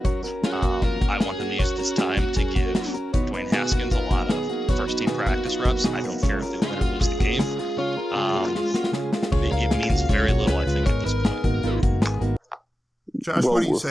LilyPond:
<<
  \new Staff \with { instrumentName = "Lead electric guitar" } { \time 4/4 \key cis \mixolydian \tempo 4 = 155 r4 fis'4 ais'4 gis'4 | fis'4. fis'2 r8 | r4 fis'4 ais'4 gis'4 | fis'4. fis'2 r8 |
r4 eis'4 gis'4 gis'4 | eis'2. r4 | r8 eis''4. cis''4 b'4 | ais'8 ais'2 r4. | }
  \new Staff \with { instrumentName = "Clean electric guitar" } { \time 4/4 \key cis \mixolydian <fis' cis''>8 <cis' ais'>8 <cis' gis'>8 <ais fis'>8 <ais eis'>8 <ais fis'>8 <cis' gis'>8 <ais fis'>8 | <fis' cis''>8 <cis' ais'>8 <cis' gis'>8 <ais fis'>8 <cis' gis'>8 <ais fis'>8 <ais fis'>8 <cis' ais'>8 | <fis' cis''>8 <dis' b'>8 <b gis'>8 <ais fis'>8 <b eis'>8 <ais fis'>8 <b gis'>8 <ais fis'>8 | <fis' cis''>8 <dis' b'>8 <b gis'>8 <ais fis'>8 <b eis'>8 <ais fis'>8 <b gis'>8 <ais fis'>8 |
<eis' cis''>8 <cis' ais'>8 <cis' gis'>8 <ais fis'>8 <gis eis'>8 <ais fis'>8 <cis' gis'>8 <gis eis'>8 | <eis' cis''>8 <cis' ais'>8 <cis' gis'>8 <ais fis'>8 <gis eis'>8 <ais fis'>8 <cis' gis'>8 <gis eis'>8 | <eis' cis''>8 <cis' ais'>8 <cis' gis'>8 <ais fis'>8 <gis eis'>8 <ais fis'>8 <cis' gis'>8 <gis eis'>8 | <gis' cis''>8 <dis' b'>8 <b gis'>8 <ais fis'>8 <gis eis'>8 <ais fis'>8 <b gis'>8 <ais fis'>8 | }
  \new Staff \with { instrumentName = "Steel-string acoustic guitar" } { \time 4/4 \key cis \mixolydian <fis cis' fis' ais'>8 <cis' fis' ais'>8 <fis cis' fis' ais'>8 <cis' fis' ais'>8 <fis cis' fis' ais'>8 <cis' fis' ais'>8 <fis cis' fis' ais'>8 <cis' fis' ais'>8 | <fis cis' fis' ais'>8 <cis' fis' ais'>8 <fis cis' fis' ais'>8 <cis' fis' ais'>8 <fis cis' fis' ais'>8 <cis' fis' ais'>8 <fis cis' fis' ais'>8 <cis' fis' ais'>8 | <b, dis fis b dis' b'>8 <fis b dis' b'>8 <b, dis fis b dis' b'>8 <fis b dis' b'>8 <fis b dis' b'>8 <fis b dis' b'>8 <b, dis fis b dis' b'>8 <fis b dis' b'>8 | <b, dis fis b dis' b'>8 <fis b dis' b'>8 <b, dis fis b dis' b'>8 <fis b dis' b'>8 <fis b dis' b'>8 <fis b dis' b'>8 <b, dis fis b dis' b'>8 <fis b dis' b'>8 |
<cis gis cis' eis' gis'>8 <cis' eis' gis'>8 <cis gis cis' eis' gis'>8 <cis' eis' gis'>8 <gis cis' eis' gis'>8 <cis' eis' gis'>8 <cis gis cis' eis' gis'>8 <cis' eis' gis'>8 | <cis gis cis' eis' gis'>8 <cis' eis' gis'>8 <cis gis cis' eis' gis'>8 <cis' eis' gis'>8 <gis cis' eis' gis'>8 <cis' eis' gis'>8 <cis gis cis' eis' gis'>8 <cis' eis' gis'>8 | <cis gis cis' eis' gis'>8 <cis' eis' gis'>8 <gis cis' eis' gis'>8 <cis' eis' gis'>8 <cis gis cis' eis' gis'>8 <cis' eis' gis'>8 <gis cis' eis' gis'>8 <cis' eis' gis'>8 | <gis, dis gis b dis' ais'>8 <gis b dis' ais'>8 <gis b dis' ais'>8 <gis b dis' ais'>8 <gis, dis gis b dis' ais'>8 <gis b dis' ais'>8 <gis b dis' ais'>8 <gis b dis' ais'>8 | }
  \new Staff \with { instrumentName = "Fingered electric bass" } { \clef bass \time 4/4 \key cis \mixolydian r1 | r1 | r1 | r1 |
r1 | r1 | cis,8 cis,8. r16 cis,8 cis,8 b,,8 cis,8 cis,8 | gis,,8 gis,,8. r16 gis,,8 gis,,8 fis,,8 gis,,8 gis,,8 | }
  \new DrumStaff \with { instrumentName = "Drums" } \drummode { \time 4/4 <hh bd>8 hh8 <hh sn>8 <hh bd>8 <hh bd>8 <hh bd>8 <hh sn>8 hh8 | <hh bd>8 hh8 <hh sn>8 <hh bd>8 <hh bd>8 <hh bd>8 <hh sn>8 hh8 | <hh bd>8 hh8 <hh sn>8 <hh bd>8 <hh bd>8 <hh bd>8 <hh sn>8 hh8 | <hh bd>8 hh8 <hh sn>8 <hh bd>8 hh8 <hh bd>8 <hh sn>8 hh8 |
<hh bd>8 hh8 <hh sn>8 <hh bd>8 <hh bd>8 <hh bd>8 <hh sn>8 hh8 | r4 r4 sn8 sn16 sn16 sn8 sn16 sn16 | <cymc bd>8 hh8 <hh sn>8 <hh bd>8 <hh bd>8 <hh bd>8 <hh sn>8 hh8 | <hh bd>8 hh8 <hh sn>8 <hh bd>8 hh8 <hh bd>8 <hh sn>8 hh8 | }
>>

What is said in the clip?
Um, I want them to use this time to give Dwayne Haskins a lot of first team practice reps. I don't care if they win or lose the game. Um, it, it means very little, I think, at this point. Josh, what do you say?